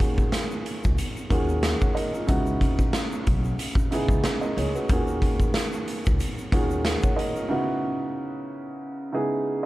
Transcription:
Already playing: upright bass D#2, upright piano D#3 A#3 C#4 F4 F#4 G#4
0.00 kick, closed hi-hat
0.18 kick, shaker
0.32 snare, closed hi-hat, shaker
0.51 shaker
0.66 closed hi-hat
0.83 upright bass C#2, kick, shaker
0.98 closed hi-hat, shaker
1.16 shaker
1.30 upright bass D#2, upright piano D#3 A#3 C#4 F4 F#4 G#4, kick, closed hi-hat, shaker
1.49 shaker
1.63 snare, closed hi-hat, shaker
1.80 upright piano C#5 F#5, kick, shaker
1.95 upright piano A#4 D#5, closed hi-hat
2.14 upright piano F4 A#4, shaker
2.27 upright bass C#2, upright piano C#3 B3 D#4 E4 F#4, kick, closed hi-hat, shaker
2.46 shaker
2.61 upright bass E2, kick, closed hi-hat
2.79 kick, shaker
2.93 snare, closed hi-hat, shaker
3.12 shaker
3.27 upright bass B1, kick, closed hi-hat
3.44 shaker
3.59 closed hi-hat, shaker
3.75 kick, shaker
3.91 upright piano C#3 B3 D#4 E4 G#4, closed hi-hat, shaker
4.08 upright bass C#2, kick, shaker
4.24 snare, closed hi-hat, shaker
4.41 upright piano A#4 D#5, shaker
4.57 upright bass C#2, upright piano G#4 C#5, closed hi-hat
4.74 upright piano F#4 B4, shaker
4.89 upright bass D#2, upright piano D#3 A#3 C#4 F4 F#4 G#4, kick, closed hi-hat, shaker
5.07 shaker
5.22 kick, closed hi-hat
5.40 kick, shaker
5.54 snare, closed hi-hat, shaker
5.73 shaker
5.88 closed hi-hat
6.05 upright bass C#2, kick, shaker
6.20 closed hi-hat, shaker
6.38 shaker
6.52 upright bass D#2, upright piano D#3 A#3 C#4 F4 F#4 G#4, kick, closed hi-hat, shaker
6.70 shaker
6.85 snare, closed hi-hat, shaker
7.02 upright piano C#5 F#5, kick, shaker
7.16 upright piano A#4 D#5, closed hi-hat
7.36 upright piano F4 A#4, shaker
7.49 upright piano C#3 B3 D#4 E4 F#4
9.13 upright piano C#3 B3 D#4 E4 G#4

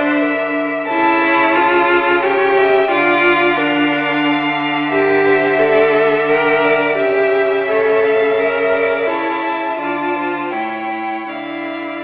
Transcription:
Already playing: cello D3, viola D4, violin C5 E5
0.22 violin A#4
0.88 cello C#3, viola E4, violin A4 A5
1.24 violin C#5
1.55 viola F4, violin A4
2.23 viola G4, violin C#5 G5
2.57 violin E5
2.91 cello D3, viola F4, violin D5 F5
3.57 viola D4, violin A#4 F5
4.25 violin A4
4.91 viola G4, violin A#4 E5
5.27 violin C5
5.59 viola A4, violin D5
5.95 violin E5
6.29 viola A#4, violin E5 G5
6.64 violin D5
6.98 cello C#3, viola G4, violin E5
7.69 viola A4, violin C#5
8.04 violin F5
8.38 viola A#4, violin E5
8.73 violin D5
9.07 viola E4, violin C#5 A5
9.42 violin E5
9.79 cello D3, viola F4, violin D5 A5
10.16 violin C5
10.52 cello A2, viola E4, violin C#5 G5
10.91 violin C#5
11.29 cello D3, viola E4, violin D5 F5

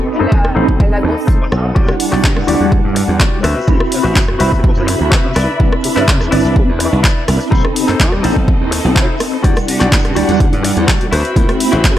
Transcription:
Already playing: tine electric piano C4 D#4 A4 B5, string section C4 A4 D#5
0.07 muted clean electric guitar stroke
0.19 slap bass F#2, clean electric guitar D#4 A4 C5
0.32 slap bass D#2, kick
0.45 cross-stick
0.55 slap bass A1, tine electric piano C4 D#4 A4 B5, clean electric guitar D#4 A4 C5
0.68 kick
0.80 slap bass F#2, kick
1.03 slap bass D#2, muted clean electric guitar stroke
1.16 muted clean electric guitar stroke
1.27 clean electric guitar D#4 A4 C5, kick
1.52 slap bass B1, cross-stick
1.64 muted clean electric guitar stroke
1.75 slap bass E2, tine electric piano G3 D4 E4 F#5, string section G3 D4 F#5, clean electric guitar F#4 G4 D5, kick
1.88 cross-stick
1.99 muted clean electric guitar stroke, open hi-hat
2.12 slap bass B1, clean electric guitar F#4 G4 D5, clap
2.24 slap bass G2, kick, clap
2.37 cross-stick
2.47 slap bass D2, tine electric piano G3 D4 E4 F#5, clean electric guitar F#4 G4 D5, open hi-hat
2.60 slap bass E2
2.72 kick
2.84 slap bass G2
2.95 muted clean electric guitar stroke, open hi-hat
3.08 slap bass E2, muted clean electric guitar stroke
3.19 clean electric guitar F#4 G4 D5, kick, clap
3.43 slap bass D2, string section C4 F#4 E5 B5, clean electric guitar F#4 B4 C5 E5, cross-stick, open hi-hat
3.67 slap bass D2, tine electric piano C4 E4 F#4 B5, kick
3.80 cross-stick
3.91 muted clean electric guitar stroke, open hi-hat
4.03 slap bass A1, clean electric guitar F#4 B4 C5 E5
4.16 slap bass F#2, kick, clap
4.28 cross-stick
4.39 slap bass C2, tine electric piano C4 E4 F#4 B5, clean electric guitar F#4 B4 C5 E5, open hi-hat
4.52 slap bass D2, kick
4.64 kick
4.77 slap bass F#2
4.87 muted clean electric guitar stroke, open hi-hat
4.99 slap bass D2, muted clean electric guitar stroke
5.11 clean electric guitar F#4 B4 C5 E5, kick, clap
5.35 slap bass C2, string section D4, clean electric guitar E4 B4 D5, cross-stick, open hi-hat
5.59 slap bass C2, tine electric piano C4 D4 E4 B4, kick
5.72 cross-stick
5.83 muted clean electric guitar stroke, open hi-hat
5.96 slap bass G2, clean electric guitar E4 B4 D5, clap
6.08 slap bass E2, kick, clap
6.21 cross-stick
6.31 slap bass G1, tine electric piano C4 D4 E4 B4, clean electric guitar E4 B4 D5, open hi-hat
6.45 slap bass C2
6.56 kick
6.69 slap bass E2
6.79 muted clean electric guitar stroke, open hi-hat
6.92 slap bass C2, muted clean electric guitar stroke
7.03 clean electric guitar E4 B4 D5, kick, clap
7.28 slap bass C2, cross-stick, open hi-hat
7.40 muted clean electric guitar stroke
7.51 slap bass B1, tine electric piano C4 D#4 A4 B5, string section C4 A4 D#5, clean electric guitar D#4 A4 C5, kick
7.65 cross-stick
7.75 muted clean electric guitar stroke, open hi-hat
7.88 slap bass F#2, clean electric guitar D#4 A4 C5, clap
8.00 slap bass D#2, kick, clap
8.12 cross-stick
8.23 slap bass A1, tine electric piano C4 D#4 A4 B5, clean electric guitar D#4 A4 C5, open hi-hat
8.36 slap bass B1, kick
8.48 kick, swell
8.61 slap bass D#2
8.71 muted clean electric guitar stroke, open hi-hat
8.84 slap bass B1, muted clean electric guitar stroke
8.95 slap bass B2, clean electric guitar D#4 A4 C5, kick, clap
9.20 cross-stick, open hi-hat
9.32 muted clean electric guitar stroke
9.43 slap bass E2, string section G3 D4 F#5, tine electric piano G3 D4 E4 F#5, clean electric guitar F#4 G4 D5, kick, closed hi-hat
9.57 cross-stick, closed hi-hat
9.67 muted clean electric guitar stroke, open hi-hat
9.80 slap bass B1, clean electric guitar F#4 G4 D5, clap, closed hi-hat
9.92 slap bass G2, kick, clap, closed hi-hat
10.05 cross-stick, closed hi-hat
10.15 slap bass D2, tine electric piano G3 D4 E4 F#5, clean electric guitar F#4 G4 D5, open hi-hat
10.29 slap bass E2, closed hi-hat
10.40 kick, closed hi-hat
10.53 slap bass G2, closed hi-hat
10.63 muted clean electric guitar stroke, open hi-hat
10.76 slap bass E2, muted clean electric guitar stroke, closed hi-hat
10.87 clean electric guitar F#4 G4 D5, kick, clap, closed hi-hat
11.01 closed hi-hat
11.11 slap bass D2, string section C4 F#4 E5 B5, clean electric guitar E4 F#4 B4 C5, cross-stick, open hi-hat
11.25 closed hi-hat
11.36 slap bass D2, tine electric piano C4 E4 F#4 B5, kick, closed hi-hat
11.49 cross-stick, closed hi-hat
11.59 muted clean electric guitar stroke, open hi-hat
11.72 slap bass A1, clean electric guitar E4 F#4 B4 C5, closed hi-hat
11.84 slap bass F#2, kick, clap, closed hi-hat

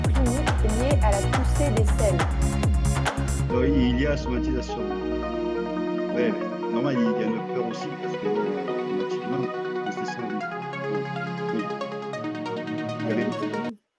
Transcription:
Already playing: string section D#4
0.04 string section B3 F#4 D#5 F#5, kick, closed hi-hat
0.15 analog synth bass B1, clap, closed hi-hat
0.26 analog synth bass B1, open hi-hat
0.37 analog synth bass B1, closed hi-hat
0.47 kick, clap, closed hi-hat
0.58 analog synth bass B1, closed hi-hat
0.69 analog synth bass B1, open hi-hat
0.80 analog synth bass B1, closed hi-hat
0.91 kick, closed hi-hat
1.02 analog synth bass B1, closed hi-hat
1.12 analog synth bass B1, open hi-hat
1.23 analog synth bass B1, closed hi-hat
1.34 kick, clap, closed hi-hat
1.45 analog synth bass B1, closed hi-hat
1.55 analog synth bass B1, open hi-hat
1.66 analog synth bass B1, closed hi-hat
1.77 string section G#3 C#4 F4 C#5 F5, kick, closed hi-hat
1.88 analog synth bass C#2, clap, closed hi-hat
1.99 analog synth bass C#2, open hi-hat
2.09 analog synth bass C#2, closed hi-hat
2.20 kick, clap, closed hi-hat
2.31 analog synth bass C#2, closed hi-hat
2.42 analog synth bass C#2, open hi-hat
2.52 analog synth bass C#2, closed hi-hat
2.63 kick, closed hi-hat
2.74 analog synth bass C#2, closed hi-hat
2.85 analog synth bass C#2, open hi-hat
2.96 analog synth bass C#2, clap, closed hi-hat
3.06 clap, closed hi-hat
3.17 analog synth bass C#2, closed hi-hat
3.28 analog synth bass C#2, open hi-hat
3.39 analog synth bass C#2, closed hi-hat
3.50 string section F#3 A#3 D#4 A#4 D#5, soft synth lead A#4, supersaw synth A#4, impact
3.61 supersaw synth D#4
3.71 supersaw synth D#4
3.82 supersaw synth F#4
3.93 supersaw synth D#4
4.04 supersaw synth D#4
4.15 supersaw synth D#4
4.26 supersaw synth A#4
4.36 supersaw synth D#4
4.47 supersaw synth D#4
4.58 supersaw synth D#4
4.69 supersaw synth G#4
4.79 supersaw synth D#4, soft synth lead F#4
4.90 supersaw synth F#4
5.01 supersaw synth D#4
5.12 supersaw synth D#4
5.22 soft synth lead F4, supersaw synth D#5
5.34 supersaw synth D#4
5.44 supersaw synth D#4
5.55 supersaw synth A#4
5.66 supersaw synth D#4
5.77 supersaw synth D#4
5.87 supersaw synth D#4
5.98 supersaw synth D#5
6.09 supersaw synth D#4
6.20 supersaw synth D#4
6.30 supersaw synth D#4
6.41 supersaw synth C#5
6.52 supersaw synth D#4
6.63 supersaw synth A#4
6.73 supersaw synth D#4
6.84 supersaw synth D#4
6.95 string section D#3 B3 F#4 B4, soft synth lead B4, supersaw synth C#5
7.06 supersaw synth F#4
7.16 supersaw synth F#4
7.27 supersaw synth A#4
7.38 supersaw synth F#4
7.49 supersaw synth F#4
7.60 supersaw synth F#4
7.71 supersaw synth C#5
7.81 supersaw synth F#4
7.92 supersaw synth F#4
8.03 supersaw synth F#4
8.14 supersaw synth B4
8.24 supersaw synth F#4, soft synth lead G#4
8.35 supersaw synth A#4
8.46 supersaw synth F#4
8.57 supersaw synth F#4
8.68 soft synth lead F#4, supersaw synth D#5
8.78 supersaw synth F#4
8.89 supersaw synth F#4
9.00 supersaw synth B4
9.11 supersaw synth F#4
9.22 supersaw synth F#4
9.32 supersaw synth F#4
9.43 supersaw synth D#5
9.54 supersaw synth F#4
9.65 supersaw synth F#4
9.75 supersaw synth F#4
9.86 supersaw synth F#5
9.97 supersaw synth F#4
10.08 supersaw synth G#5
10.19 supersaw synth F#4
10.30 supersaw synth F#4
10.40 string section C#3 F3 G#3 F4 G#4, supersaw synth F5
10.51 supersaw synth G#4
10.62 supersaw synth G#4
10.73 supersaw synth C#5
10.84 supersaw synth G#4
10.95 supersaw synth G#4
11.05 supersaw synth G#4
11.16 supersaw synth F5
11.27 supersaw synth G#4
11.38 supersaw synth G#4
11.49 supersaw synth G#4
11.59 supersaw synth D#5
11.70 supersaw synth G#4
11.81 supersaw synth C#5
11.92 supersaw synth G#4
12.02 supersaw synth G#4
12.13 string section A#2 D#3 F#3 D#4 F#4, supersaw synth D#5
12.24 supersaw synth D#4
12.35 supersaw synth D#4
12.46 supersaw synth A#4
12.56 supersaw synth D#4
12.67 supersaw synth D#4
12.78 supersaw synth D#4
12.89 supersaw synth D#5
13.00 supersaw synth D#4
13.10 supersaw synth D#4
13.21 supersaw synth D#4
13.32 supersaw synth C#5
13.43 supersaw synth D#4
13.53 supersaw synth A#4
13.64 supersaw synth D#4

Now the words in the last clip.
clinique lié à la poussée des selles? Non, il y a somatisation, oui. Hmm. mais c'est- normal, il y a une peur aussi, parce que bon, euh, automatiquement, c'est ça, oui. Voilà. Oui. Il y avait Elle dit-